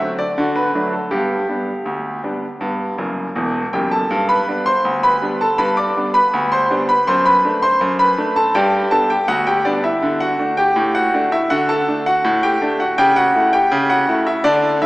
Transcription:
Already playing: E5
0.01 F#3 A3 C4
0.19 D5
0.38 D3 F#4
0.56 B4
0.74 F#3 A3 D4
0.93 A4
1.11 G2 B3 G4
1.48 G3 B3 D4
1.86 D2
2.23 G3 B3 D4
2.61 G2 B3
2.98 F#1 F#2
3.36 E1 E2
3.73 F#1 F#2 G4 G5
3.91 A4 A5
4.11 G2
4.29 B4 B5
4.48 G3 B3 D4
4.66 C5 C6
4.85 D2
5.03 B4 B5
5.22 G3 B3 D4
5.41 A4 A5
5.58 G2 B4 B5
5.77 D5 D6
5.96 G3 B3 D4
6.14 B4 B5
6.33 D2
6.52 C5 C6
6.70 G3 B3 D4
6.89 B4 B5
7.07 F#2 C5 C6
7.25 B4 B5
7.44 A3 D4
7.62 C5 C6
7.81 F#2
7.99 B4 B5
8.18 A3 D4
8.36 A4 A5
8.55 G2 G4 D5 G5
8.91 G3 B3 D4 A4 A5
9.10 G4 G5
9.28 D2 F#4 F#5
9.47 G4 G5
9.65 G3 B3 D4 D5
9.84 E4 E5
10.02 D3
10.20 F#4 F#5
10.39 A3 D4
10.57 G4 G5
10.76 A2
10.95 F#4 F#5
11.14 A3 D4
11.32 E4 E5
11.50 D3 F#4 F#5
11.69 A4 A5
11.88 A3 D4
12.06 F#4 F#5
12.24 A2
12.43 G4 G5
12.62 A3 D4
12.80 F#4 F#5
12.98 C#3 G4 G5
13.16 F#4 F#5
13.35 A3 E4
13.53 G4 G5
13.72 C#3
13.90 F#4 F#5
14.09 A3 E4
14.27 E4 E5
14.44 D3 D4 A4 D5
14.82 F#3 E5

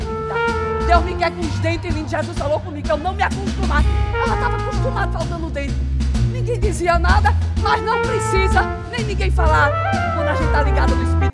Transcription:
0.00 D2 A4, brush sweep, kick, snare
0.34 A#4
0.47 E2, kick, snare, hi-hat pedal
0.52 A4
0.63 D2
0.80 C2, snare
0.95 F2, brush sweep, kick, snare
1.00 F4
1.41 G2, kick, snare, hi-hat pedal
1.75 muted upright bass stroke
1.89 G#2, brush sweep, kick, snare
2.22 snare
2.36 F#2, kick, snare, hi-hat pedal
2.84 D#2, brush sweep, kick, snare
3.31 C2, snare, hi-hat pedal
3.47 snare
3.63 snare
3.78 G1, brush sweep, kick, snare, crash
3.84 G#4
4.13 A#4
4.25 A1, kick, snare, hi-hat pedal
4.30 G#4
4.58 snare
4.72 A#1, brush sweep, kick, snare
4.78 F4
5.20 C#2, kick, snare, hi-hat pedal
5.67 C2, brush sweep, kick, snare
6.00 snare
6.14 A#1, kick, snare, hi-hat pedal
6.62 D2, brush sweep, kick, snare
6.94 kick
7.08 E2, snare, hi-hat pedal
7.41 snare
7.56 F2, brush sweep, kick, snare
7.62 A4
7.91 A#4
8.03 A2, kick, snare, hi-hat pedal
8.07 A4
8.36 kick
8.51 F2, brush sweep, snare
8.55 F4
8.84 muted upright bass stroke
8.97 C2, kick, snare, hi-hat pedal
9.38 A4
9.45 G2, brush sweep, kick, snare
9.50 A#4
9.61 D5
9.72 E5
9.85 G5
9.92 F2, kick, snare, hi-hat pedal
9.97 F5
10.09 E5
10.18 D5
10.31 C5
10.40 C2 A#4, brush sweep, kick, snare
10.54 A4
10.66 G4
10.80 E4
10.87 E2, kick, snare, hi-hat pedal
11.21 G4

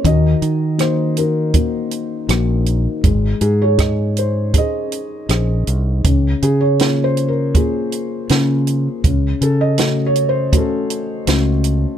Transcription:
0.05 D#2 D#3 F#4 A#4 D#5, kick, closed hi-hat
0.42 D#3, closed hi-hat
0.78 A#3 D#4 F#4 C5, cross-stick, closed hi-hat
1.17 D#4 F#4 A#4, closed hi-hat
1.54 A#3 D#4 F#4, kick, closed hi-hat
1.91 closed hi-hat
2.28 A#1 A#3 D#4 F#4, cross-stick, closed hi-hat
2.66 closed hi-hat
3.03 G#1 G#3, kick, closed hi-hat
3.41 G#2 G#4, closed hi-hat
3.62 G#4 C#5
3.78 D#4 G#4 D#5, kick, cross-stick, closed hi-hat
4.17 C5, closed hi-hat
4.54 D#4 G#4 C5, kick, closed hi-hat
4.58 G#4 C5 D#5
4.92 closed hi-hat
5.29 A#1 D#4 G#4 C5, cross-stick, closed hi-hat
5.67 C2, closed hi-hat
6.04 C#2 C#3, kick, closed hi-hat
6.42 C#3 G#4, closed hi-hat
6.61 C#5
6.79 A#3 C#4 F4, snare, closed hi-hat
7.04 C5
7.17 closed hi-hat
7.28 A#4
7.55 A#3 C#4 F4 G#4, kick, closed hi-hat
7.60 F4
7.92 closed hi-hat
8.29 C#3 A#3 C#4 F4, snare, closed hi-hat
8.67 closed hi-hat
9.04 C#2 C#3, kick, closed hi-hat
9.41 C#3 A4, closed hi-hat
9.61 D#5
9.78 A3 C#4 F#4, snare, closed hi-hat
10.06 C#5
10.16 closed hi-hat
10.29 C5
10.52 A3 C#4 F#4, kick, closed hi-hat
10.57 C#4 F#4 A4
10.90 closed hi-hat
11.27 C#2 A3 C#4 F#4, snare, closed hi-hat
11.64 closed hi-hat

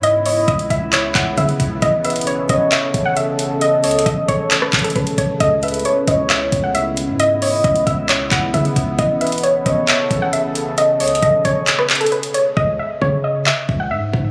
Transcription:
Already playing: G#2 C#3 B3 E4
0.03 D#5, closed hi-hat
0.26 C#5 D#5, open hi-hat
0.48 C#2 D#5, kick, closed hi-hat
0.59 closed hi-hat
0.70 C#2 E5, kick, closed hi-hat
0.93 C#5, clap, closed hi-hat
1.15 C#2 F#5, kick, clap, closed hi-hat
1.37 C#3 E5, kick, closed hi-hat
1.49 closed hi-hat
1.60 C#2, kick, closed hi-hat
1.82 A1 A4 D#5, kick, closed hi-hat
2.05 B4 E5, closed hi-hat
2.10 closed hi-hat
2.16 closed hi-hat
2.21 closed hi-hat
2.27 C#5, closed hi-hat
2.49 A1 C#5 D#5, kick, closed hi-hat
2.72 E5, clap, closed hi-hat
2.94 A1, kick, closed hi-hat
3.05 F#5
3.17 E5, closed hi-hat
3.39 closed hi-hat
3.61 A3 D#5, closed hi-hat
3.84 C#2 C#5 D#5, closed hi-hat, open hi-hat
3.91 closed hi-hat
3.99 closed hi-hat
4.06 A1 D#5, kick, closed hi-hat
4.28 A1 C#5, kick, closed hi-hat
4.51 clap, closed hi-hat
4.62 G#1 B4, cross-stick
4.73 A1, kick, clap, closed hi-hat
4.79 closed hi-hat
4.84 A4, closed hi-hat
4.90 closed hi-hat
4.96 A1 B4, kick, closed hi-hat
5.07 closed hi-hat
5.18 A1 C#5, kick, closed hi-hat
5.40 C#2 B3 E4 D#5, kick, closed hi-hat
5.63 B4 E5, closed hi-hat
5.68 closed hi-hat
5.74 closed hi-hat
5.79 closed hi-hat
5.85 C#5, closed hi-hat
6.08 C#2 C#5 D#5, kick, closed hi-hat
6.30 E5, clap, closed hi-hat
6.52 C#2, kick, closed hi-hat
6.64 F#5
6.75 E5, closed hi-hat
6.97 closed hi-hat
7.08 G#2
7.20 D#5, closed hi-hat
7.42 C#5 D#5, open hi-hat
7.64 C#2 D#5, kick, closed hi-hat
7.76 closed hi-hat
7.87 C#2 E5, kick, closed hi-hat
8.09 C#5, clap, closed hi-hat
8.31 C#2 F#5, kick, clap, closed hi-hat
8.54 C#3 E5, kick, closed hi-hat
8.65 closed hi-hat
8.76 C#2, kick, closed hi-hat
8.99 A1 C#3 A4 D#5, kick, closed hi-hat
9.21 B4 E5, closed hi-hat
9.27 closed hi-hat
9.32 closed hi-hat
9.38 closed hi-hat
9.43 C#5, closed hi-hat
9.65 A1 C#5 D#5, kick, closed hi-hat
9.88 E5, clap, closed hi-hat
10.11 A1, kick, closed hi-hat
10.22 F#5
10.33 E5, closed hi-hat
10.55 closed hi-hat
10.78 G#4 D#5, closed hi-hat
11.00 C#2 C#5 D#5, closed hi-hat, open hi-hat
11.08 closed hi-hat
11.15 closed hi-hat
11.22 A1 D#5, kick, closed hi-hat
11.45 A1 C#5, kick, closed hi-hat
11.67 clap, closed hi-hat
11.79 B4, cross-stick
11.90 clap, closed hi-hat
11.95 closed hi-hat
12.01 A4, closed hi-hat
12.06 closed hi-hat
12.12 B4, closed hi-hat
12.23 closed hi-hat
12.34 C#5, closed hi-hat
12.57 C#2 D#5, kick
12.79 E5
13.01 C#3 C#5, kick
13.24 D#5
13.46 E5, clap
13.69 C#2, kick
13.80 F#5
13.91 G#2 E5
14.13 G#2, kick

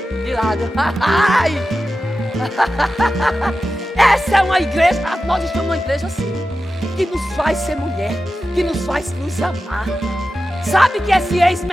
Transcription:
Already playing: A#4
0.10 C2, long guiro
0.42 E2 C4 E4 G4, high conga, short guiro
0.59 short guiro
0.75 E2, high conga, long guiro
0.85 high conga
0.96 low conga
1.06 E2 C4 E4 G4, low conga, short guiro
1.17 low conga
1.23 A4, short guiro
1.28 low conga
1.39 F2 A4, long guiro
1.55 D5
1.70 A2 C4 F4 A4, high conga, short guiro
1.87 C5, short guiro
2.02 A2, long guiro
2.19 C5, high conga
2.34 A2 C4 F4 A4, high conga, short guiro
2.51 A#4, short guiro
2.66 A#1, long guiro
2.98 D2 D4 F4 A#4, high conga, short guiro
3.15 low conga, short guiro
3.31 D2, long guiro
3.46 high conga
3.62 D2 D4 F4 A#4, high conga, low conga, short guiro
3.79 A#4, short guiro
3.95 A#1 A#4, long guiro
4.12 D5
4.27 D2 D4 F4 A#4 C5, high conga, short guiro
4.43 short guiro
4.59 D2 D5, long guiro
4.75 high conga
4.90 A#1 D4 F4 C5, high conga, short guiro
5.06 E5, short guiro
5.22 C2, long guiro
5.54 E2 E4 G4 C5, high conga, short guiro
5.71 short guiro
5.86 E2, long guiro
6.03 high conga
6.18 A2 E4 G4 A#4, high conga, low conga, short guiro
6.34 G2, short guiro
6.50 F2, long guiro
6.81 F4 A4 C5, high conga, short guiro
6.98 short guiro
7.14 C2 C6, long guiro
7.30 F4 A4 C5 G#5
7.46 C2 F4 A4 D5 F5, high conga, short guiro
7.61 short guiro
7.78 F2, long guiro
8.09 F4 A4 C5 D#5, high conga, short guiro
8.26 G#4, short guiro
8.42 C2 F4, long guiro
8.58 F4 A4 D5
8.74 C2 F4 A4 C5, high conga, low conga, short guiro
8.90 short guiro
9.06 F2, long guiro
9.38 F4 A4 C5, high conga, short guiro
9.54 short guiro
9.70 C2, long guiro
9.86 F4 A4 D5, high conga
10.02 C2 F4 A4 C5 C6, high conga, short guiro
10.18 short guiro
10.34 F2 G#5, long guiro
10.50 F5
10.66 F4 A4 D5 D#5, high conga, short guiro
10.82 C5, short guiro
10.98 C2 G#4, long guiro
11.14 F4 A4 D5, high conga
11.30 F2 F4 A4 C5, high conga, low conga, short guiro
11.47 short guiro
11.62 A#1, long guiro

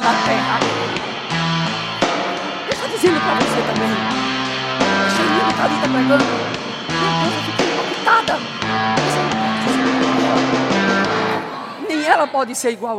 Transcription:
Already playing: A1 A2
0.25 C2 C3, kick, crash
0.61 A1 A2, snare, crash
0.96 kick, crash
1.30 E2 E3, crash
1.66 A1 A2, crash
2.01 snare, crash
2.37 crash
2.71 kick, crash
3.06 A1 A2, kick, crash
3.39 D2 D3, snare, crash
3.76 A1 A2, kick, crash
4.10 C2 C3, crash
4.45 crash
4.79 G2 G3, snare, crash
5.15 A1 A2, crash
5.50 A1 A2, kick, crash
5.84 C2 C3, kick, crash
6.19 A1 A2, snare, crash
6.54 kick, crash
6.89 E2 E3, crash
7.24 A1 A2, crash
7.59 snare, crash
7.94 crash
8.27 kick, crash
8.62 A1 A2, kick, crash
8.97 D2 D3, snare, crash
9.32 A1 A2, kick, crash
9.65 C2 C3, snare
9.85 snare
10.01 snare
10.18 snare
10.36 snare
10.53 snare
10.70 G2 G3, snare
10.88 snare
11.04 A1 A2 E3 A3 C4 E4 A4, kick, crash

